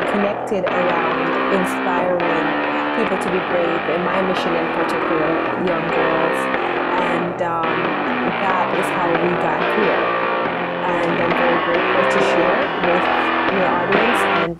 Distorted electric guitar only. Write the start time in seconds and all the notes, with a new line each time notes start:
0.04 E2 B2
0.26 E2 B2
0.70 B2 F#3 B3
1.12 C3 G3 C4
1.99 E2 B2
2.21 D3 A3 D4
3.08 E2 B2
3.30 G2 D3 G3
4.38 E2 B2 E3
5.47 E2 B2
5.68 D3 A3
5.91 C3 G3 C4
6.57 F2 C3 F3
6.99 E2 B2
7.22 E2 B2
7.65 B2 F#3
7.86 G2 D3
8.07 E2 B2
8.30 A#2 F3
8.51 C3 G3
8.73 G2 D3 G3
9.16 E2 B2 E3
9.60 A#2 F3 A#3
10.46 F2 C3 F3
11.11 E2 B2
11.34 E2 B2
11.55 E2 B2
11.77 B2 F#3
11.98 C3 G3 C4
12.62 E2 B2
12.83 E2 B2 E3
13.48 F2 C3
13.69 E2 B2
13.92 G2 D3 G3